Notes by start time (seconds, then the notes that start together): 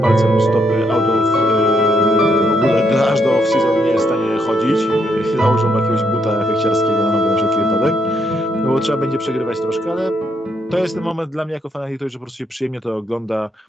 Already playing: A3 G4 G5
0.04 A2 B4 C#5 B5
0.26 A3
0.46 C#4 D5
0.69 E4
0.89 G4 E5
1.13 E4
1.34 C#4 C#5 C#6
1.57 G4
1.78 E4
2.00 A3
2.19 E3 D5 D6
2.42 A3
2.62 E3 C#5 E5 E6
2.85 A3
3.08 C#4
3.31 E4
3.52 G4 B4 B5
3.76 E4
3.97 C#4 A4 C#5 C#6
4.22 G4
4.46 E4
4.69 A3
4.90 E3 A4 A5
5.16 A3
5.38 A2 B4 E5 B5
5.65 A3
5.90 C#4
6.14 E4
6.40 A4
6.65 E4
6.88 A4
7.12 E4
7.36 C#4
7.60 A3
7.84 E3
8.07 A3
8.30 E3
8.54 A3
8.77 C#4
9.02 E4
9.25 A4
9.49 E4
9.73 A4
9.97 E4
10.21 C#4
10.45 A3
10.69 E3
10.94 A3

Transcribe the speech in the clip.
palcem u stopy out of w ogóle aż do off season nie jest w stanie chodzić. Założą mu jakiegoś buta efekciarskiego na nogę na wszelki wypadek. No bo trzeba będzie przegrywać troszkę, ale to jest ten moment dla mnie jako fanatyk, że po prostu się przyjemnie to ogląda.